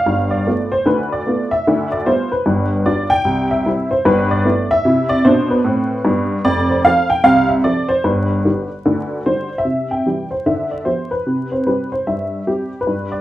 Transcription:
honky-tonk piano
Already playing: F5
0.06 G1 G2
0.31 D5
0.47 A3 B3 F4
0.72 C5
0.86 D2 D3 B4
1.12 D5
1.27 A3 B3 F4
1.51 E5
1.67 D2 D3
1.92 D5
2.06 G3 B3 F4 C5
2.32 B4
2.46 G1 G2
2.86 G3 D4 F4 D5
3.10 G5
3.25 C2 C3
3.51 E5
3.66 G3 C4 E4
3.91 C5
4.05 G1 G2 B4
4.31 D5
4.45 A3 B3 E4
4.71 E5
4.85 C3 E4
5.09 D5
5.25 B2 D4 C5
5.51 B4
5.64 A2 C4
6.05 G2 B3
6.45 F1 F2 D5
6.70 C5
6.85 F3 C4 A4 F5
7.10 G5
7.24 C2 C3 F5
7.49 E5
7.64 F3 C4 A4 D5
7.88 C5
8.04 G1 G2 B4
8.45 D3 G3 G4
8.86 D2 D3
9.26 D3 G3 G4 C5
9.58 E5
9.65 C3
9.91 G5
10.06 E3 G3 G4
10.31 C5
10.46 D3 E5
10.71 D5
10.85 F3 B3 G4 C5
11.11 B4
11.26 C3
11.52 C5
11.67 G3 C4 G4 B4
11.92 C5
12.07 G2 E5
12.47 G3 C4 G4
12.81 B4
12.87 G2
13.12 D5

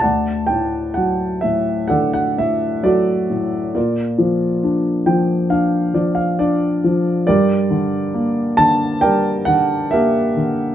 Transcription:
grand piano
0.00 D2 D5 F#5 A5
0.47 A2 G5
0.94 F#3 F#5
1.41 A2 E5
1.88 D3 A4 D5 F#5
2.13 F#5
2.38 A2 E5
2.83 F#3 F#4 A4 D5
3.30 A2
3.75 A#2 F4 A#4 D5
4.18 F3
4.63 D4
5.06 F3 G5
5.50 D4 F5
5.94 F3 D5
6.15 F5
6.39 D4 D5
6.84 F3
7.27 G2 G4 A#4 D5
7.71 D3
8.14 A#3
8.57 D3 A5
9.01 G3 A#4 D5 G5
9.45 D3 F#5
9.91 A#3 G4 A#4 E5
10.37 D3

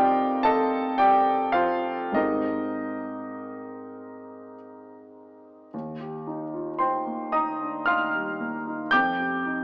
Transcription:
grand piano
Already playing: F2 G3 A3 C4 D#4 F4 G4 A#4 C5 D5 D#5 F5 G5
0.43 A4 D#5 A5
0.98 G4 D5 G5
1.52 F4 C5 F5
2.12 G#2 G#3 C4 D#4 G4 D#5
2.16 A#4
5.74 D#2
6.00 G4
6.27 D#4
6.54 F4
6.79 D#4 C5 G5 C6
7.07 A#3
7.32 D#4 D#5 A#5 D#6
7.61 D4
7.86 D#4 F5 C6 F6
8.15 G3
8.40 A#3
8.67 D#4
8.91 F2 G5 D6 G6
9.20 G4
9.46 D#4

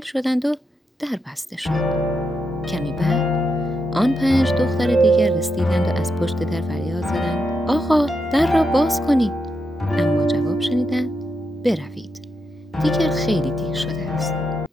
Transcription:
harp
1.65 C2 D#3 A#3
1.71 F4 D5
2.64 D#5
2.97 C2 D#3
3.03 A#3 F4
3.10 F5
4.00 D#5
4.30 F2 G3
4.37 A3 F4
4.43 D5
4.85 C5
5.59 F2 G3
5.66 A3 F4
5.72 A4
7.02 D#2 G3
7.08 A#3
7.13 F4 D#5
8.08 F5
8.38 D#2 G3
8.45 A#3 F4
8.51 G5
9.80 G2 G3
9.87 A#3 F4
9.93 D5
12.73 C2 D#3
12.80 A#3 F4
12.87 D5
13.76 D#5
14.07 C2 D#3
14.14 A#3 F4
14.21 F5

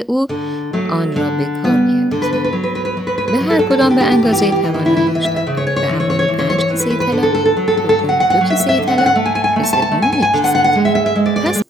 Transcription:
nylon-string guitar
0.29 D3
0.73 F#3 A3
1.16 D3
1.64 G3 B3
2.11 D3
2.22 B4
2.33 B4
2.44 B4
2.53 F#3
2.64 B4
2.75 B4
2.85 B4
2.97 F#3
3.07 B4
3.18 B4
3.28 B4
3.41 F#3
3.50 A4
3.59 A4
3.71 A4
3.81 D3
3.91 G4
4.01 G4
4.12 G4
4.23 E3
4.32 G4
4.42 G4
4.52 G4
4.64 E3
4.74 E4
4.86 E4
4.97 E4
5.07 E3
5.15 E5
5.25 E5
5.36 E5
5.47 C#3
5.57 C#5
5.67 C#5
5.76 C#5
5.89 E3
6.00 C#5
6.10 C#5
6.19 C#5
6.28 E3
6.39 C#5
6.50 C#5
6.58 C#5
6.70 E3
6.80 B4
6.90 B4
7.00 B4
7.12 D3
7.23 A4
7.35 A4
7.45 A4
7.57 F#3
7.68 A4
7.77 A4
7.89 A4
7.99 F#3
8.09 F#5
8.20 F#5
8.30 F#5
8.41 F#3
8.50 E5
8.60 E5
8.69 E5
8.78 D3
8.88 F#5
8.98 F#5
9.06 F#5
9.16 A3
9.26 G#5
9.35 G#5
9.44 G#5
9.56 A3
9.63 A5
9.73 A5
9.82 A5
9.92 A3
10.02 G#5
10.13 G#5
10.22 G#5
10.33 D3
10.44 F#5
10.55 F#5
10.64 F#5
10.75 G#3
10.85 E5
10.95 E5
11.06 E5
11.16 G#3
11.26 D5
11.36 D5
11.46 D5
11.55 G#3

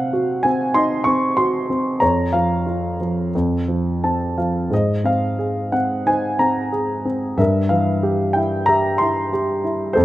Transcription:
grand piano
Already playing: C3 C4 C5 F5 F#5
0.13 F#4
0.43 C4 G#5
0.74 D#4 D#5 C6
1.04 C4 C#6
1.37 F#4 C6
1.70 C4
2.00 F2 C#5 A#5
2.33 F3 F5
2.67 F4
3.00 F3
3.35 F2
3.68 F3
4.04 C4 A5
4.38 F3 F5
4.70 G#2 C5 D#5
5.04 C4 F5
5.39 G#4
5.72 C4 F#5
6.06 D#4 C5 G#5
6.39 C4 A#5
6.72 G#4
7.05 C4
7.37 G2 A#4 E5
7.69 E3 F5
8.03 G4
8.33 E4 G5
8.66 G4 E5 A#5
8.98 E4 C6
9.33 G4
9.64 E4
9.93 F2 A4 C5

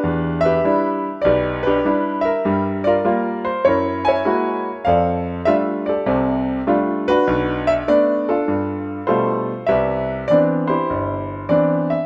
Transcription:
grand piano
Already playing: D4 G4 B4
0.04 E2
0.41 E5
0.45 G4 B4
0.64 G3 D4 E4
1.22 B1 D5
1.26 G4 B4
1.63 D4 G4 B4
1.85 G3 D4 E4
2.21 A#4 E5
2.45 G2 G3
2.84 F4 A#4 D5
3.05 G3 A#3 F4
3.45 C5
3.65 F#2 E4 C#5
3.69 A#4
4.05 C#5 E5 G#5
4.25 G#3 A#3 E4 F#4
4.85 F2 A4 D5 F5
5.45 G3 A3 D4 F4 E5
5.86 G4 A4 D5
6.06 C2 C3
6.67 G3 A3 D4 F4
7.08 D4 F#4 B4
7.27 B1
7.67 E5
7.88 A3 B3 D4 D5
8.29 D4 F4 A4
8.48 G2
9.07 B2 G3 A3 F4 A4 C5
9.67 C2 G4 B4 E5
10.28 E3 B3 C4 D4 D5
10.67 E4 G4 C5
10.90 G1
11.49 E3 B3 C4 D4 D5
11.90 E5

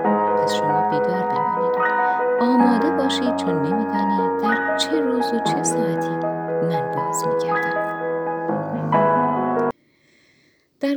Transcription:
grand piano
0.04 G#2 A#5
0.28 B4
0.49 A#5
0.69 F#5
0.92 B4
1.14 A#5
1.36 B5
1.57 B4
1.77 A#5 B5 D#6
1.83 F#6 A#6
1.99 F#5
2.19 B4
2.39 A#5
2.59 F#2 G#5
2.80 A#4
3.03 G#5
3.26 D#5
3.47 A#4
3.71 G#5
3.94 A#5
4.18 A#4
4.43 G#5 D#6
4.49 F#6 A#6
4.68 D#5
4.93 A#4
5.20 G#5
5.45 E2 G#5
5.71 B4
5.97 G#5
6.23 D#5
6.48 B4
6.74 G#5
6.97 B5
7.23 B4
7.48 G#5 D#6
7.55 G#6 B6
7.76 D#5
8.01 B4
8.26 G#5
8.48 G#1
8.72 D#2
8.92 G#3 B4 E5 G#5 B5
9.15 B3
9.36 F#4
9.56 A#4

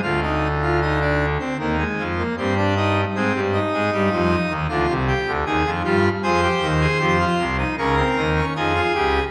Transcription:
pipe organ
0.02 D2 D3 F4
0.23 D#4
0.63 F4
0.82 D#4
1.01 D4
1.40 C4
1.59 D#2 D#3 A#3
1.79 G#3
1.98 F2 F3
2.18 A#3
2.38 G2 G3 C4
2.57 D4
2.77 D#4
3.16 G#2 G#3 C4
3.35 G2 G3
3.53 D#4
3.73 G#2 G#3
3.92 G2 G3
4.12 F2 F3
4.50 D#2 D#3
4.69 D2 D3 F4
4.88 C2 C3
5.08 G4
5.27 D2 D3
5.46 D#2 D#3 G#4
5.65 F2 F3
5.84 G2 G3 F4
6.23 F2 F3 G#4 C5
6.43 G4
6.62 D#2 D#3
6.81 G#4
7.00 F2 F3 G4
7.20 F4
7.39 C2 C3
7.58 D#4
7.78 C#2 C#3 C#4 A#4
7.97 C4
8.16 D#2 D#3
8.36 C#4
8.56 F2 F3 D#4 G#4
8.75 F4
8.94 C#2 C#3 G4

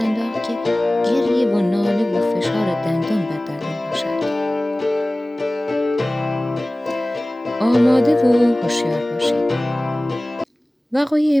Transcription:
twelve-string acoustic guitar
0.03 G3 C4 E4 C5
0.34 G3 C4 E4 C5
0.65 A#2 F3 A#3 D4 F4 A#4
1.25 A#3 D4 F4 A#4
1.83 A#3 D4 F4 A#4
2.13 A#3 D4 F4 A#4
2.43 C3 E3 G3 C4 E4 C5
3.02 G3 C4 E4 C5
3.61 G3 C4 E4 C5
3.92 G3 C4 E4 C5
4.21 G3 D4 G4 A4
4.79 G3 D4 G4 A4
5.38 G3 D4 G4 A4
5.68 D4 G4 A4
5.98 C3 E3 G3 C4 E4 C5
6.56 G3 C4 E4 C5
6.86 G3 C4 E4 C5
7.14 G3 C4 E4 C5
7.45 G3 C4 E4 C5
7.72 A#2 F3 A#3 D4 F4 A#4
8.31 A#3 D4 F4 A#4
8.61 A#3 D4 F4 A#4
8.91 A#3 D4 F4 A#4
9.21 A#3 D4 F4 A#4
9.49 C3 E3 G3 C4 E4 C5
10.09 G3 C4 E4 C5
10.39 C4 E4 C5

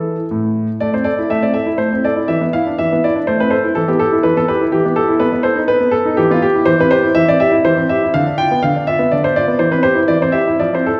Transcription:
grand piano
Already playing: E3 A4
0.31 A2
0.80 A3 D5
0.94 C4 C5
1.04 A4 D5
1.19 E4
1.30 A3 E5
1.43 C4 D5
1.54 A4 E5
1.66 E4
1.78 A3 C5
1.93 C4
2.04 A4 D5
2.16 E4
2.28 E3 E5
2.41 B3
2.53 E4 F5
2.67 D4
2.78 E3 E5
2.92 B3
3.04 E4 D5
3.16 D4
3.27 A3 C5
3.40 C4 B4
3.50 A4 C5
3.64 E4
3.75 E3 A4
3.88 B3 G4
3.99 G4 A4
4.12 E4
4.23 E3 B4
4.37 B3 A4
4.48 G4 B4
4.62 E4
4.72 E3 G4
4.85 B3
4.96 G4 A4
5.08 E4
5.20 B3 B4
5.33 B3
5.43 A4 C5
5.56 D#4
5.68 B3 B4
5.80 B3
5.91 A4
6.05 D#4
6.17 E3 G4
6.30 B3 F4
6.42 G4
6.55 E4
6.65 E3 C5
6.80 C4 B4
6.91 G4 C5
7.03 E4
7.15 E3 E5
7.28 C4 D5
7.40 G4 E5
7.52 E4
7.65 E3 C5
7.77 C4
7.89 G4 E5
8.04 E4
8.14 D3 F5
8.27 D4
8.38 F4 G5
8.51 B3
8.63 D3 F5
8.76 D4
8.87 F4 E5
8.99 B3
9.12 D3 D5
9.23 D4 C5
9.36 F4 D5
9.48 B3
9.59 E3 C5
9.71 C4 B4
9.83 G4 C5
9.95 E4
10.08 E3 D5
10.21 C4 C5
10.32 G4 E5
10.47 E4
10.59 F3 D5
10.74 C4 C5
10.86 A4

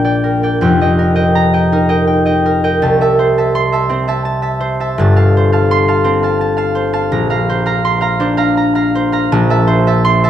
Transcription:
harp
Already playing: A#1 A#2 D4 A#4 A#5
0.04 D5 G5
0.24 A#4
0.43 D5 G5
0.61 F1 F2 G5
0.81 D#5 G5
0.99 A#4
1.16 D#5 G5
1.35 A#5
1.53 D#5 G5
1.72 D#4 A#4
1.89 D#5 G5
2.07 G5
2.26 D#5 G5
2.46 A#4
2.64 D#5 G5
2.82 C2 A5
3.01 E5 A5
3.19 C5
3.38 E5 A5
3.55 C6
3.72 E5 A5
3.89 C4 C5
4.08 E5 A5
4.25 A5
4.42 E5 A5
4.60 C5
4.80 E5 A5
4.98 G1 G2 A5
5.16 F5 A5
5.37 C5
5.52 F5 A5
5.71 C6
5.88 F5 A5
6.04 C4 C5
6.23 F5 A5
6.41 A5
6.57 F5 A5
6.75 C5
6.93 F5 A5
7.12 A#1 A#5
7.30 F5 A#5
7.49 C5
7.66 F5 A#5
7.85 C6
8.01 F5 A#5
8.20 D4 C5
8.37 F5 A#5
8.57 A#5
8.75 F5 A#5
8.95 C5
9.12 F5 A#5
9.32 A#1 A5
9.50 E5 A5
9.67 C5
9.87 E5 A5
10.05 C6
10.24 E5 A5

